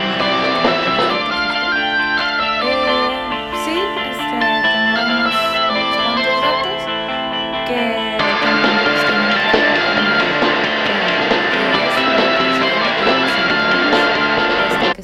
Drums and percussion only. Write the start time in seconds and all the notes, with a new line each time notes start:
0.19 kick, open hi-hat
0.43 snare
0.64 snare, open hi-hat
0.87 kick
0.98 snare
8.19 kick, crash
8.43 ride
8.64 snare, ride
8.76 snare
8.86 kick, ride
9.09 kick, ride
9.31 ride
9.53 snare, ride
9.75 ride
9.97 kick, ride
10.20 ride
10.42 snare, ride
10.54 snare
10.64 kick, ride
10.86 kick, ride
11.08 ride
11.20 snare
11.30 snare, ride
11.53 ride
11.74 kick, ride
11.97 ride
12.18 snare, ride
12.30 snare
12.40 kick, ride
12.62 kick, ride
12.84 ride
12.96 snare
13.07 snare, ride
13.28 ride
13.50 kick, ride
13.71 ride
13.92 snare, ride
14.04 snare
14.15 kick, ride
14.37 kick, snare
14.49 snare
14.60 mid tom
14.71 mid tom
14.82 snare